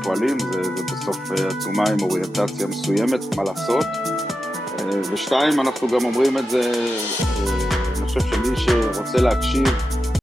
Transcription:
Already playing: D3 B3 A4 B4, riser
0.04 closed hi-hat
0.15 E4, shaker
0.28 closed hi-hat, shaker
0.39 B3 B4, closed hi-hat, mid tom, shaker
0.53 closed hi-hat
0.64 B3, shaker
0.77 B3, closed hi-hat, shaker
0.88 A4, closed hi-hat, mid tom, shaker
1.01 D4, closed hi-hat
1.12 B4, shaker
1.25 B3, shaker
1.36 closed hi-hat, mid tom, shaker
1.50 B3, closed hi-hat
1.61 shaker
1.74 B3, closed hi-hat, shaker
1.85 A3, closed hi-hat, mid tom, shaker
1.99 closed hi-hat
2.10 E4, shaker
2.24 closed hi-hat, shaker
2.34 B3, closed hi-hat, mid tom, shaker
2.48 closed hi-hat
2.59 B3, shaker
2.71 B3, closed hi-hat, shaker
2.84 closed hi-hat, mid tom, shaker
2.96 D4, closed hi-hat
3.08 shaker
3.21 B3, shaker
3.32 kick, closed hi-hat, mid tom, shaker
3.45 B3, closed hi-hat
3.56 E5, mid tom, shaker
3.69 B3, closed hi-hat, shaker
3.81 kick, closed hi-hat, mid tom, shaker
3.94 closed hi-hat
4.05 E4, mid tom, shaker
4.18 closed hi-hat, shaker
4.29 D5, kick, closed hi-hat, mid tom, shaker
4.43 B3, closed hi-hat
4.54 B4, mid tom, shaker
4.67 B3, kick, closed hi-hat, shaker
4.78 A3, kick, closed hi-hat, mid tom, shaker
4.92 closed hi-hat
5.03 E4 B4, mid tom, shaker
5.17 shaker
5.27 kick, closed hi-hat, mid tom, shaker
5.40 B3, closed hi-hat, mid tom
5.51 mid tom, shaker
5.64 B3, closed hi-hat, mid tom, shaker
5.76 kick, closed hi-hat, mid tom, shaker
5.89 B3, closed hi-hat, mid tom
6.00 mid tom, shaker
6.13 B3, closed hi-hat, mid tom, shaker
6.25 kick, closed hi-hat, mid tom, reverse cymbal, shaker
6.31 mid tom
6.37 B3, closed hi-hat, mid tom
6.44 mid tom
6.49 mid tom, shaker
6.56 mid tom
6.62 B3, closed hi-hat, mid tom, shaker
6.68 mid tom
6.74 kick, closed hi-hat, mid tom, shaker
6.80 mid tom
6.86 B3, closed hi-hat, mid tom
6.92 mid tom
6.98 mid tom, shaker
7.05 mid tom
7.11 B3, mid tom, shaker
7.17 mid tom
7.22 D3 B3 A4, kick, closed hi-hat, crash, shaker
7.35 B1, closed hi-hat
7.46 B3 B4, shaker
7.59 F#1, closed hi-hat, shaker
7.71 B4, kick, clap, closed hi-hat, shaker
7.84 B1, closed hi-hat
7.95 B3, shaker
8.08 closed hi-hat, shaker
8.19 B3 B4, kick, closed hi-hat, shaker
8.33 F#4, clap, closed hi-hat
8.44 F#1, shaker
8.57 E4, kick, closed hi-hat, shaker
8.68 D5, kick, clap, closed hi-hat, shaker
8.82 D4, closed hi-hat
8.92 E5, shaker
9.06 B3, shaker
9.17 B3, kick, closed hi-hat, shaker
9.30 B1, closed hi-hat
9.41 B3, shaker
9.55 F#1, closed hi-hat, shaker
9.66 B4, kick, clap, closed hi-hat, shaker
9.79 B1, closed hi-hat
9.90 B3, shaker
10.04 closed hi-hat, shaker
10.15 B3, kick, closed hi-hat, shaker

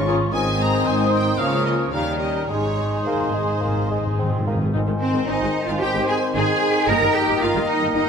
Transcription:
Already playing: G#1 G#2 C#3 C#4 F4 C#6
0.08 C#4 F4 G#4 A#4
0.32 G#1 G#2 D#3 C4 D#4 G#4 C5 G#5 D#6
0.60 C4 D#4 A#5
0.86 G#1 G#2 C5 G#5
1.13 C4 D#4 G5
1.38 C#2 C#3 F3 A#3 C#4 F4 A#4 C#5 F5
1.66 A#3 F4 D#5
1.92 D#2 D#3 G3 C#4 D#4 G4 A#4 F5 A#5
2.19 C#4 G4 D#5
2.48 G#1 G#2 G#3 D#4 G#4 C#5 C6
2.57 G#2
2.66 G#2
2.73 G#2
2.79 G#2 D#4 G#4
2.88 G#2
2.97 G#2
3.05 G#1 G#2 A#3 C5
3.13 G#2
3.21 G#2
3.29 G#2
3.34 G#2 G#3 D#4 G#4
3.44 G#2
3.52 G#2
3.60 G#1 G#2 A#3
3.67 G#2
3.75 G#2
3.82 G#2
3.90 G#2 G#3 D#4 G#4
3.99 G#2
4.06 G#2
4.14 G#1 G#2
4.19 G#2 C4
4.30 G#2
4.38 G#2
4.46 G#2 A#3 D#4 G#4
4.54 G#2
4.62 G#2
4.73 G#1 G#2 D#3 C4 D#4 C5 G#5
4.88 G#1 D#3 G#3
5.01 C4 C5
5.14 G#1 D#3 G#3
5.28 G#1 C4 D#4 D#5
5.42 G#1 D#3 G#3
5.67 G#1 D#3 G#3 F4 F5
5.81 G#1 C4 D#4 G4 G5
5.95 G#1 D#3 G#3
6.07 G#4 G#5
6.34 G#1 C4 D#4 G#4 G#5
6.86 G1 A#3 D#4 A#4 D#5 A#5
7.02 G1 D#3 G3
7.13 G4 G5
7.29 G1 D#3 G3
7.42 G1 A#3 D#4 F4 F5
7.56 G1 D#3 G3
7.68 D#4 D#5
7.81 G1 D#3 G3
7.94 G1 A#3 D#4 D#5

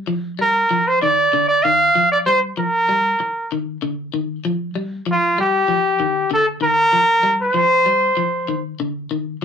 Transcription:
0.07 F3
0.39 G3 A#4
0.71 F3
0.87 C5
1.01 D#3 D5
1.33 D3
1.48 D5
1.63 D#3 F5
1.95 F3
2.12 D5
2.26 G3 C5
2.57 F3 A#4
2.89 G3
3.20 muted clean electric guitar stroke
3.52 D#3
3.82 D3
4.14 D#3
4.45 F3
4.75 G3
5.06 F3
5.11 F4
5.38 G3 G4
5.68 F3
6.00 D#3
6.31 D3 A4
6.61 D#3 A#4
6.93 F3
7.23 G3
7.43 C5
7.54 F3
7.86 G3
8.17 F3
8.48 D#3
8.80 D3
9.11 D#3

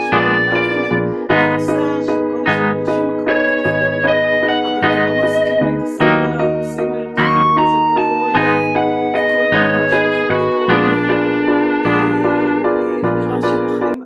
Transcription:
Already playing: B3 D4 G#4 A#4 G#5
0.12 A#1 A#2 G#3 B3 D4 F4 G#4 B4 D5
0.17 D5
0.51 F4 G#4 B4 D5
0.56 D5
0.90 A#1 F4 G#4 B4 D5
1.29 G#1 G#2 G#3 B3 D#4 G#4 B4 D#5
1.68 D#4 G#4 B4 D#5
2.08 D#4 G#4 B4 D#5
2.46 G#1 G#2 G#3 B3 D#4 G#4 B4 D#5
2.87 D#4 G#4 B4 D#5
3.26 D#4 G#4 B4 C#5 D#5
3.65 G#1 D#4 G#4 B4 D#5
4.04 D#4 G#4 B4 D#5
4.08 D#5
4.42 D#4 G#4 B4 D#5
4.49 F#5
4.82 G#1 G#2 G#3 B3 D#4 G#4 B4 D#5
4.89 D#5
5.22 D#4 G#4 B4 D#5
5.61 D2 D#4 G#4 B4 D#5
5.98 D#2 D#3 F#3 A#3 B3 D#4 E4 F#4 G4 A#4 B4 D#5
6.39 A#3 D#4 F#4 A#4 D#5
6.78 D#4 F#4 A#4 D#5
7.17 D#2 D#3 F#3 A#3 D#4 F#4 A#4 D#5
7.21 C#6
7.56 D#4 F#4 A#4 D#5 A#5
7.96 D#4 F#4 A#4 D#5 A5
8.34 G#1 G#2 G#3 B3 D#4 G#4 B4 D#5 G#5
8.75 D#4 G#4 B4 D#5 F#5
9.14 D#4 G#4 B4 D#5
9.52 G#1 G#2 G#3 B3 D#4 G#4 B4 C#5 D#5
9.92 D#4 G#4 B4 D#5
10.30 G#1 D#4 F#4 G#4 B4 D#5
10.68 A#1 A#2 G#3 B3 D4 F4 G#4 A#4 B4 D5
10.72 D4
11.09 D4 F4 G#4 B4 D5
11.47 F4 G#4 B4 D5
11.85 A#1 A#2 G#3 B3 D4 F4 G#4 B4 D5
12.24 F4 G#4 B4 D5
12.64 F4 G#4 B4 D5
13.02 A#1 F4 G#4 B4 D5
13.43 F4 G#4 B4 D5
13.81 F4 G#4 B4 D5

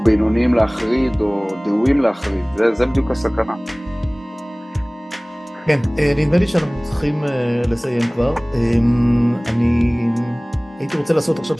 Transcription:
0.04 C#2 F3 G#3 C4 D#4 C5 F5 C6, kick, closed hi-hat
0.60 kick
0.77 G#1, clap, closed hi-hat
0.96 G#1
1.14 kick
1.49 closed hi-hat
1.85 kick, closed hi-hat
2.21 C2, clap, closed hi-hat
2.58 closed hi-hat
2.77 A#1
2.94 B1 F#3 A#3 C#4 D#4 A#5 B5, kick, closed hi-hat
3.66 F#1, clap, closed hi-hat
3.85 F#1
4.03 kick
4.38 closed hi-hat
4.75 kick, closed hi-hat
5.11 clap, closed hi-hat
5.47 closed hi-hat
5.83 A1 G#3 B3 C#4 E4 C#5 A5, kick, closed hi-hat
6.38 kick
6.55 E1, clap, closed hi-hat
6.75 E1
6.92 kick
7.27 closed hi-hat
7.64 kick, closed hi-hat
7.84 cross-stick
8.00 clap, closed hi-hat
8.19 G#1
8.36 G1, closed hi-hat
8.72 G#1 G3 A#3 C4 D#4 C5 G#5 A#5, kick, closed hi-hat
9.45 D#2, clap, closed hi-hat
9.64 D#2
9.81 kick
10.16 closed hi-hat
10.53 kick, closed hi-hat
10.89 clap, closed hi-hat
11.25 G3 A#3 C4 F4, closed hi-hat

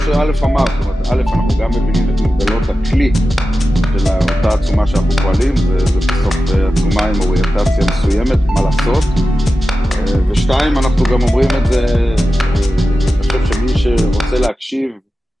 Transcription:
Already playing: D1 D3 A3 C4 F#4 D5
0.13 low bongo, shaker
0.36 shaker
0.43 E5, kick
0.58 low bongo, shaker
0.66 finger snap
0.81 kick, shaker
1.04 shaker
1.12 B3, kick
1.26 A5, shaker
1.35 low bongo
1.50 kick, shaker
1.72 shaker
1.94 low bongo, shaker
2.17 shaker
2.25 kick
2.40 shaker
2.48 finger snap
2.63 kick, shaker
2.85 shaker
2.93 E1 E3 B3 D4 G4, kick
3.15 low bongo, cabasa
3.30 kick, shaker
3.38 finger snap
3.53 shaker
3.60 cabasa
3.76 low bongo, shaker
3.84 finger snap
3.98 shaker
4.06 E5, kick, cabasa
4.21 low bongo, shaker
4.28 D5, finger snap
4.43 kick, shaker
4.51 cabasa
4.66 shaker
4.73 E4, kick
4.95 low bongo, cabasa
5.10 shaker
5.18 finger snap
5.34 kick, shaker
5.41 cabasa
5.56 low bongo, shaker
5.79 shaker
5.86 kick, cabasa
6.01 shaker
6.09 finger snap
6.24 kick, shaker
6.31 finger snap, cabasa
6.46 shaker
6.54 D1 D3 A3 C4 F#4, kick
6.76 low bongo, cabasa
6.91 kick, shaker
6.99 finger snap
7.14 shaker
7.21 cabasa
7.36 low bongo, shaker
7.44 finger snap
7.58 shaker
7.66 E5, kick, cabasa
7.81 low bongo, shaker
7.88 finger snap
8.03 kick, shaker
8.11 cabasa
8.26 shaker
8.34 kick
8.49 A5
8.56 low bongo, cabasa
8.71 shaker
8.79 finger snap
8.94 kick, shaker
9.01 cabasa
9.16 low bongo, shaker
9.39 shaker
9.46 kick, cabasa
9.62 shaker
9.69 finger snap
9.84 kick, shaker
9.91 finger snap, cabasa
10.06 shaker
10.13 E1 E3 B3 D4 G4, kick
10.37 low bongo, cabasa
10.52 kick, shaker
10.60 finger snap
10.75 shaker
10.82 cabasa
10.98 low bongo, shaker
11.05 finger snap
11.20 shaker
11.27 E5, kick, cabasa
11.42 low bongo, shaker
11.50 D5, finger snap
11.65 kick, shaker
11.72 cabasa
11.87 shaker
11.95 kick
12.18 low bongo, cabasa
12.33 shaker
12.40 finger snap
12.55 kick, shaker
12.62 cabasa
12.78 low bongo, shaker
13.00 shaker
13.07 kick, cabasa
13.23 shaker
13.30 finger snap
13.45 kick, shaker
13.52 finger snap, cabasa
13.68 shaker
13.75 D1 D3 A3 C4 F#4, kick
13.98 low bongo, cabasa
14.13 kick, shaker
14.20 finger snap
14.35 shaker
14.43 cabasa

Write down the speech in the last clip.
שא' אמר, זאת אומרת, א', אנחנו גם מבינים את מגבלות הכלי של אותה עצומה שאנחנו פועלים, זה, זה בסוף עצומה עם אוריינטציה מסוימת, מה לעשות, ושתיים, אנחנו גם אומרים את זה, אני חושב שמי שרוצה להקשיב,